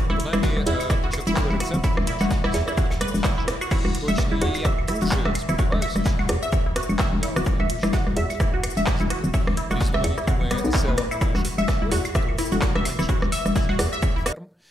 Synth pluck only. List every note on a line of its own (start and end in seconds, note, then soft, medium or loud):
0.10 0.12 E4 loud
0.33 0.39 E4 medium
0.43 0.49 F#4 medium
0.67 0.70 E4 loud
0.90 0.98 E4 medium
1.04 1.08 F#4 medium
1.27 1.29 E4 loud
1.50 1.57 E4 medium
1.60 1.66 F#4 medium
1.84 1.87 E4 loud
2.07 2.16 E4 medium
2.21 2.25 F#4 medium
2.44 2.47 E4 loud
2.68 2.74 E4 medium
2.78 2.83 F#4 medium
3.01 3.09 B4 medium
3.24 3.30 E4 medium
3.38 3.44 E4 medium
3.61 3.67 F#4 medium
3.71 3.80 E4 medium
3.85 3.89 F#4 medium
4.08 4.12 E5 loud
4.31 4.38 E4 medium
4.41 4.47 F#4 medium
4.65 4.71 E5 loud
4.88 4.97 E4 medium
5.02 5.06 F#4 medium
5.25 5.29 E5 loud
5.49 5.55 E4 medium
5.59 5.64 F#4 medium
5.82 5.88 E5 loud
6.06 6.14 E4 medium
6.19 6.23 F#4 medium
6.43 6.47 E5 loud
6.66 6.72 E4 medium
6.76 6.82 F#4 medium
6.99 7.05 E5 loud
7.23 7.31 E4 medium
7.36 7.41 F#4 medium
7.60 7.64 E5 loud
7.83 7.89 E4 medium
7.93 7.99 F#4 medium
8.17 8.22 E5 loud
8.40 8.49 E4 medium
8.54 8.58 F#4 medium
8.77 8.81 E5 loud
9.00 9.07 E4 medium
9.10 9.16 F#4 medium
9.34 9.39 E5 loud
9.57 9.66 E4 medium
9.71 9.75 F#4 medium
9.94 9.98 E5 loud
10.18 10.24 E4 medium
10.28 10.33 F#4 medium
10.51 10.59 B3 loud
10.74 10.83 E4 medium
10.88 10.94 B4 medium
11.11 11.14 E4 medium
11.21 11.30 E4 medium
11.35 11.39 F#4 medium
11.58 11.62 E5 loud
11.82 11.88 E4 medium
11.92 11.97 F#4 medium
12.15 12.21 E5 loud
12.39 12.47 E4 medium
12.52 12.56 F#4 medium
12.75 12.80 E5 loud
12.99 13.05 E4 medium
13.09 13.14 F#4 medium
13.32 13.38 E5 loud
13.56 13.64 E4 medium
13.69 13.73 F#4 medium
13.93 13.97 E5 loud
14.16 14.22 E4 medium
14.26 14.32 F#4 medium